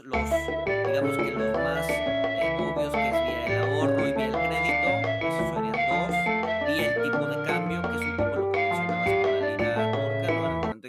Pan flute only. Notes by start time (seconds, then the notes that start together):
0.14 F5
0.31 E5
0.68 D5
0.85 C#5
1.03 A4
1.38 C#5
1.56 D5
1.74 E5
2.95 F5
3.13 E5
3.48 D5
3.84 C#5
4.18 E5
4.35 F5
4.53 F5
5.05 E5
5.76 F5
6.11 F5
6.46 E5
6.64 D5
6.82 D5
6.98 A#4
7.33 A#4
7.50 A4
7.68 A#4
8.54 F5
8.90 F5
9.25 E5
9.42 D5
9.59 D5
9.77 E5